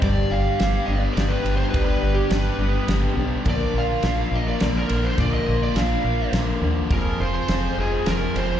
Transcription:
<<
  \new Staff \with { instrumentName = "Lead electric guitar" } { \time 3/4 \key bes \mixolydian \tempo 4 = 104 d''8 f''4 ees''16 d''16 d''16 b'8 c''16 | b'16 b'8 g'16 b'4 r4 | d''8 f''4 ees''16 d''16 d''16 bes'8 c''16 | d''16 ees''8 d''16 f''4 r4 |
bes'8 c''16 c''8. aes'8 bes'8 c''8 | }
  \new Staff \with { instrumentName = "Overdriven electric guitar" } { \time 3/4 \key bes \mixolydian g,8 g'8 d'8 b8 g8 d'8 | g,8 g'8 d'8 b8 g8 d'8 | bes,8 f'8 d'8 bes8 d8 d'8 | bes,8 f'8 d'8 bes8 d8 d'8 |
f,8 f'8 c'8 aes8 f8 c'8 | }
  \new Staff \with { instrumentName = "Steel-string acoustic guitar" } { \time 3/4 \key bes \mixolydian <g, d g b d' g'>4 <g b d' g'>8 <g b d' g'>8 <g b d' g'>4 | <g, d g b d' g'>4 <g b d' g'>8 <g b d' g'>8 <g b d' g'>8 <g b d' g'>8 | <bes, d f bes d' bes'>4 <f bes d' bes'>8 <f bes d' bes'>8 <f bes d' bes'>4 | <bes, d f bes d' bes'>4 <f bes d' bes'>4 <f bes d' bes'>8 <f bes d' bes'>8 |
<f c' f' aes'>4 <f c' f' aes'>4 <f c' f' aes'>4 | }
  \new Staff \with { instrumentName = "Fingered electric bass" } { \clef bass \time 3/4 \key bes \mixolydian g,,8 g,,8 g,,8 g,,8 g,,8 g,,8 | g,,8 g,,8 g,,8 g,,8 g,,8 b,,8 | bes,,8 bes,,8 bes,,8 bes,,8 bes,,8 bes,,8 | bes,,8 bes,,8 bes,,8 bes,,8 bes,,8 ees,8 |
f,,8 f,,8 f,,8 f,,8 f,,8 f,,8 | }
  \new DrumStaff \with { instrumentName = "Drums" } \drummode { \time 3/4 <bd cymr>4 <cymr sn>4 <cymr sn>8 cymr8 | <bd cymr>4 <cymr sn>4 <cymr sn>4 | <bd cymr>4 <cymr sn>4 <cymr sn>8 cymr8 | <bd cymr>4 <cymr sn>4 <cymr sn>4 |
<bd cymr>4 <cymr sn>4 <cymr sn>8 cymr8 | }
>>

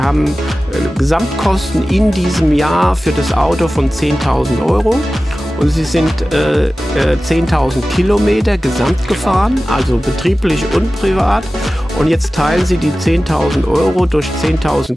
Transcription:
<<
  \new Staff \with { instrumentName = "Supersaw synth" } { \time 4/4 \key a \major \tempo 4 = 129 <gis cis' e' gis' cis''>8 r16 <gis cis' e' gis' cis''>8. <gis cis' e' gis' e''>16 r8. <gis cis' e' gis' e''>16 <gis cis' e' gis' e''>8 <gis cis' e' gis' e''>8. | <a cis' e' a' cis''>8 r16 <a cis' e' a' cis''>8. <a cis' e' a' e''>16 r8. <a cis' e' a' e''>16 <a cis' e' a' e''>8 <a cis' e' a' e''>8. | <a cis' e' a' cis''>8 r16 <a cis' e' a' cis''>8. <a cis' e' a' e''>16 r8. <a cis' e' a' e''>16 <a cis' e' a' e''>8 <a cis' e' a' e''>8. | <b d' fis' b' d''>8 r16 <b d' fis' b' d''>8. <b d' fis' b' e''>16 r8. <b d' fis' b' e''>16 <b d' fis' b' e''>8 <b d' fis' b' e''>8. |
<b d' fis' b' d''>8 r16 <b d' fis' b' d''>8. <b d' fis' b' e''>16 r8. <b d' fis' b' e''>16 <b d' fis' b' e''>8 <b d' fis' b' e''>8. | <a cis' fis' a' cis''>8 r16 <a cis' fis' a' cis''>8. <a cis' fis' a' e''>16 r8. <a cis' fis' a' e''>16 <a cis' fis' a' e''>8 <a cis' fis' a' e''>8. | <a cis' fis' a' cis''>8 r16 <a cis' fis' a' cis''>8. <a cis' fis' a' e''>16 r8. <a cis' fis' a' e''>16 <a cis' fis' a' e''>8 <a cis' fis' a' e''>8. | <gis cis' e' gis' cis''>8 r16 <gis cis' e' gis' cis''>8. <gis cis' e' gis' e''>16 r8. <gis cis' e' gis' e''>16 <gis cis' e' gis' e''>8 <gis cis' e' gis' e''>8. | }
  \new Staff \with { instrumentName = "Detuned saw bass" } { \clef bass \time 4/4 \key a \major cis,8. cis,8. cis,16 r8. cis,16 cis,8 cis,8. | cis,8. cis,8. cis,16 r8. cis,16 cis,8 cis,8. | cis,8. cis,8. cis,16 r8. cis,16 cis,8 cis,8. | b,,8. b,,8. b,,16 r8. b,,16 b,,8 b,,8. |
b,,8. b,,8. b,,16 r8. b,,16 b,,8 b,,8. | fis,,8. fis,,8. fis,,16 r8. fis,,16 fis,,8 fis,,8. | fis,,8. fis,,8. fis,,16 r8. fis,,16 fis,,8 fis,8. | cis,8. cis,8. cis,16 r8. cis,16 cis,8 cis,8. | }
  \new DrumStaff \with { instrumentName = "Drums" } \drummode { \time 4/4 <hh bd cymr>16 hh16 <hho cymr ss>16 hh16 <hc hh bd cymr>16 hh16 <hho cymr>16 hh16 <hh bd cymr>16 hh16 <hho cymr>16 hh16 <hc hh bd cymr>16 hh16 <hho cymr>16 hh16 | <hh bd cymr>16 hh16 <hho cymr ss>16 hh16 <hc hh bd cymr>16 hh16 <hho cymr>16 hh16 <hh bd cymr>16 hh16 <hho cymr>16 hh16 <hc hh bd cymr>16 hh16 <hho cymr>16 hh16 | <hh bd cymr>16 hh16 <hho cymr ss>16 hh16 <hc hh bd cymr>16 hh16 <hho cymr>16 hh16 <hh bd cymr>16 <hh ss>16 <hho cymr>16 hh16 <hc hh bd cymr>16 hh16 <hho cymr>16 hh16 | <hh bd cymr>16 hh16 <hho cymr ss>16 hh16 <hc hh bd cymr>16 hh16 <hho cymr>16 hh16 <hh bd cymr>16 hh16 <hho cymr>16 hh16 <hc hh bd cymr>16 hh16 <hho cymr>16 hh16 |
<hh bd cymr>16 hh16 <hho cymr ss>16 hh16 <hc hh bd cymr>16 hh16 <hho cymr>16 hh16 <hh bd cymr>16 hh16 <hho cymr>16 hh16 <hc hh bd cymr>16 hh16 <hho cymr>16 hh16 | <hh bd cymr>16 hh16 <hho cymr ss>16 hh16 <hc hh bd cymr>16 hh16 <hho cymr>16 hh16 <hh bd cymr>16 hh16 <hho cymr>16 hh16 <hc hh bd cymr>16 hh16 <hho cymr>16 hh16 | <hh bd cymr>16 hh16 <hho cymr ss>8 <hc hh bd cymr>16 hh16 <hho cymr>16 hh16 <hh bd cymr>16 <hh ss>16 <hho cymr>16 hh16 <hc hh bd cymr>16 hh16 <hho cymr>16 <hh ss>16 | <hh bd cymr>16 hh16 <hho cymr ss>8 <hc hh bd cymr>16 hh16 <hho cymr>16 hh16 <hh bd cymr>16 hh16 <hho cymr>16 hh16 <hc hh bd cymr>16 hh16 <hho cymr>16 hh16 | }
>>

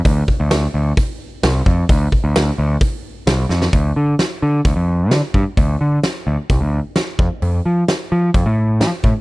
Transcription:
<<
  \new Staff \with { instrumentName = "Picked electric bass" } { \clef bass \time 4/4 \key f \major \tempo 4 = 130 d,8 r16 d,8. d,8 r4 c,8 f,8 | d,8 r16 d,8. d,8 r4 c,8 f,8 | d,8 d8 r8 d8 d,16 f,8. d16 r16 g,16 r16 | d,8 d8 r8 d,16 r16 c,16 d,8 r8. f,16 r16 |
f,8 f8 r8 f8 f,16 a,8. f16 r16 a,16 r16 | }
  \new DrumStaff \with { instrumentName = "Drums" } \drummode { \time 4/4 <hho bd>8 bd8 <hho sn>4 <hho bd>4 <hho sn>8 bd8 | <hho bd>8 bd8 <hho sn>4 <hho bd>4 <hho sn>8 sn16 sn16 | <hho bd>4 <hho sn>4 <hho bd>4 <hho sn>8 bd8 | <hho bd>4 <hho sn>4 <hho bd>4 <hho sn>8 bd8 |
hho4 <hho sn>4 <hho bd>4 <hho sn>8 bd8 | }
>>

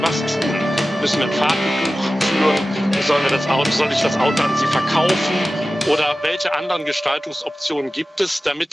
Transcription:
<<
  \new Staff \with { instrumentName = "Lead electric guitar" } { \time 4/4 \key c \mixolydian \tempo 4 = 83 a'8 d''4. r2 | d''8. e''8. d''16 e''16 d''2~ | d''2. r4 | }
  \new Staff \with { instrumentName = "Distorted electric guitar" } { \clef bass \time 4/4 \key c \mixolydian <d, a,>8 <d, a,>16 <d, a,>16 <d, a,>8 <d, a,>16 <d, a,>16 <c g c'>8 <c g>16 <c g>16 <c g c'>8 <c g>16 <c g>16 | <d, a, d>8 <d, a,>16 <d, a,>16 <d, a,>8 <d, a,>16 <d, a,>16 <d, a,>8 <d, a,>16 <d, a,>16 <d, a, d>8 <d, a,>16 <d, a,>16 | r1 | }
  \new Staff \with { instrumentName = "Distorted electric guitar" } { \clef bass \time 4/4 \key c \mixolydian <d, a,>8 <d, a,>16 <d, a,>16 <d, a,>8 <d, a,>16 <d, a,>16 <c g c'>8 <c g>16 <c g>16 <c g c'>8 <c g>16 <c g>16 | <d, a, d>8 <d, a,>16 <d, a,>16 <d, a,>8 <d, a,>16 <d, a,>16 <d, a,>8 <d, a,>16 <d, a,>16 <d, a, d>8 <d, a,>16 <d, a,>16 | r1 | }
  \new Staff \with { instrumentName = "Picked electric bass" } { \clef bass \time 4/4 \key c \mixolydian d,,8 d,,8 c,8 b,,8 c,8 c,8 c,8 e,,8 | d,,8 d,,8 d,,8 d,,8 d,,8 d,,8 c,8 a,,8 | r1 | }
  \new DrumStaff \with { instrumentName = "Drums" } \drummode { \time 4/4 <bd rb>8 bd8 <bd rb sn>8 bd8 <bd rb>8 bd8 <bd rb sn>8 bd8 | <bd rb>8 bd8 <bd rb sn>8 bd8 <bd rb>8 bd8 <bd rb sn>8 bd8 | <cymc bd>4 r4 r4 r4 | }
>>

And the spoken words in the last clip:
was tun? Müssen wir ein Fahrtenbuch führen? Sollen wir das Auto, soll ich das Auto an sie verkaufen? Oder welche anderen Gestaltungsoptionen gibt es, damit